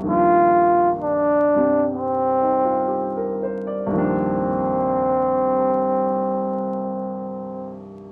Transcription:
X:1
M:4/4
L:1/16
Q:"Swing" 1/4=57
K:Cm
V:1 name="Muted trumpet"
F4 D4 C6 z2 | C16 |]
V:2 name="Grand piano"
z8 z2 E F G B c d | z16 |]
V:3 name="Grand piano" clef=bass
[C,,G,,E,F,B,D]6 [G,,C,G,C]8- [G,,C,G,C]2 | [C,,G,,E,F,B,D]16 |]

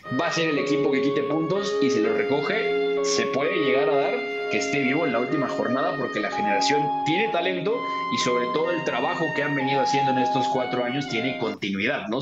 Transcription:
X:1
M:4/4
L:1/8
Q:1/4=63
K:Bbm
V:1 name="Violin"
e d2 e f2 d e | f3 e2 a2 z | c'2 b2 a2 g f |]
V:2 name="Harp"
B,,, [DABd]2 [DABd] F,, [DABd]2 [DABd] | A,,, [DGBe]2 [DGBe] E,, [DGBe]2 [DGBe] | F,,, [CFBe]2 [CFBe] C,, [CFBe]2 [CFBe] |]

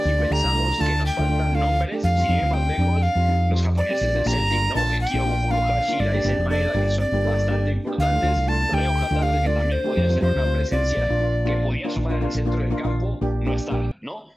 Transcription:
X:1
M:4/4
L:1/16
Q:"Swing 16ths" 1/4=121
K:Bb
V:1 name="Recorder"
d2 b4 a2 g4 f4 | f4 g4 f4 z2 d2- | d2 b4 a2 g4 f4 | d4 d4 d6 z2 |
f4 a2 g4 f2 d2 c2- | c2 c4 d8 z2 | z16 |]
V:2 name="Steel pan"
z [A,DF] [A,DG] z [A,DF] z [A,DF]2 z [A,DF] [A,DF] z [A,DF]2 z [A,DG] | z [G,CF] [G,CE] z [G,CF] z [G,CD]2 z [G,CF] [G,CE] z [G,CF]2 z [G,CG] | z [B,DF] [B,DG] z [B,DF] z [B,DF]2 z [B,DF] [B,DF] z [B,DF]2 z [B,DF] | z [B,DG] [B,DG] z [B,DA] z [B,DG]2 z [B,DG] [B,DA] z [B,DG]2 z [B,DG] |
z [A,DF] [A,DF] z [A,DF] z [A,DG]2 z [A,DF] [A,DG] z [A,DF]2 z [A,DG] | z [G,CF] [G,CF] z [G,CF] z [G,CF]2 z [B,DF] [B,DF] z [B,DF]2 z [B,DF] | z [B,DF] [B,DF] z [B,DF] z [B,DF] [B,DF]2 z [B,DG] z [B,DG] z [B,DG]2 |]
V:3 name="Fingered electric bass" clef=bass
D,,2 D,, C,,3 D,,3 D,,6- D,, | F,,2 F,, D,,3 F,,3 F,,6- F,, | B,,,2 B,,, G,,,3 B,,,3 B,,,6- B,,, | G,,,2 G,,, F,,,3 G,,,3 G,,,6- G,,, |
D,,2 D,, C,,3 D,,3 D,,6- D,, | F,,2 F,, D,,3 C,,2 B,,, B,,,6- B,,, | B,,,3 B,,,4 B,,,3 B,,,4 B,,,2 |]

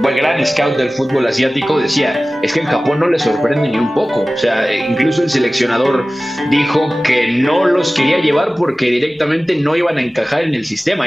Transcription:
X:1
M:12/8
L:1/8
Q:3/8=113
K:Clyd
V:1 name="Balafon"
c e d c8 z | d2 z f3 f d e3 d | c3 c2 z6 z | A3 B3 A d B2 A B |]
V:2 name="Kora"
B A C2 G3 z2 C2 A- | A B D2 A3 z B D2 B- | B z C2 G3 z A C2 A- | A B D2 A3 z B D2 B |]
V:3 name="Kora" clef=bass
C,2 z C2 z C,2 z G,2 z | D,2 z D2 z D,2 z A,2 z | C,2 z C2 z C,2 z G,2 z | D,2 z D2 z D,2 z A,2 z |]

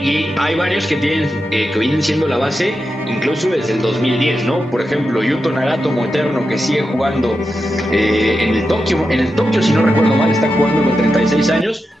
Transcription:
X:1
M:6/8
L:1/8
Q:3/8=52
K:Cdor
V:1 name="Cello"
B6 | G3 F3 | E6 | [K:Edor] G6 |
A6 |]
V:2 name="Cello"
D6 | E3 D3 | C6 | [K:Edor] B,6 |
C3 D3 |]
V:3 name="Cello" clef=bass
G,6- | G,6 | G,6- | [K:Edor] G,6 |
G,3 F,3 |]
V:4 name="Cello" clef=bass
G,,6 | C,3 =B,,3 | C,6 | [K:Edor] E,,6 |
A,,3 D,,3 |]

